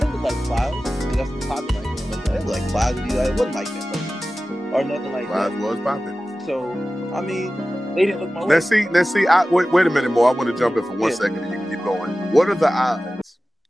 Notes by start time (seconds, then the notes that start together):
Already playing: C#6
0.00 B1 B3 C#4 D#4 F#4 B4 D#5 A#5, kick, closed hi-hat, shaker
0.29 B1 A#4, open hi-hat, shaker
0.45 closed hi-hat, shaker
0.57 B4, kick, snare, closed hi-hat, shaker
0.72 B5
0.84 F#1 B3 C#4 D#4 F#4 G#4, open hi-hat, shaker
1.00 B4, closed hi-hat, shaker
1.13 B4, kick, closed hi-hat, shaker
1.41 A#4, open hi-hat, shaker
1.56 closed hi-hat, shaker
1.69 B5, kick, snare, closed hi-hat, shaker
1.84 D#2 B5, closed hi-hat
1.97 F#1 G#4 A#5, open hi-hat, shaker
2.12 F#4, closed hi-hat, shaker
2.25 F#1 F#3 G#3 C#4 D#4 F#4 A#4, kick, closed hi-hat, shaker
2.41 closed hi-hat
2.53 F#1 F4, open hi-hat, shaker
2.69 closed hi-hat, shaker
2.82 F#4, kick, snare, closed hi-hat, shaker
2.97 F#5, closed hi-hat
3.09 D#1 G#3 C#4 D#4 F4 D#5, open hi-hat, shaker
3.25 F#4, closed hi-hat, shaker
3.37 D#4 F5 C#6, closed hi-hat, shaker
3.53 closed hi-hat
3.66 D#4, open hi-hat, shaker
3.81 closed hi-hat, shaker
3.94 A#3, snare, closed hi-hat, shaker
4.09 D#4, closed hi-hat
4.22 A#4, open hi-hat, shaker
4.37 D#4, closed hi-hat, shaker
4.49 G#3 B3 D#4 F#4 G#4 A#4 A#5
4.78 F#4
5.06 G#4
5.21 G#5
5.33 G#3 B3 D#4 F#4 G#4
5.50 G#4
5.62 G#4
5.90 F#4
6.18 G#5
6.34 G#5
6.47 C#3 B3 F5
6.62 C#5
6.73 G#3 C#4 D#4 F4 B4 C#5
7.03 B4
7.31 C#5
7.46 C#6
7.57 G#3 C#4 D#4 F4 D#5
7.74 C#5
7.86 C#5
8.14 B4
8.42 C#6
8.57 C#6
8.85 C#5
8.98 B3 C#4 D#4 F#4 B4 C#5 D#5 A#5
9.26 A#4
9.55 B4
9.70 B5
9.82 B3 C#4 D#4 F#4 G#4
9.98 B4
10.11 B4
10.39 A#4
10.67 B5
10.82 B5
10.95 F#3 D#4 G#5
11.10 F#4
11.22 F#3 G#3 C#4 D#4 F#4 A#4
11.51 F4
11.79 F#4
11.94 F#5
12.06 F#3 G#3 C#4 D#4 D#5
12.22 F#4
12.35 F#4
12.63 F4
12.91 F#5
13.06 F#5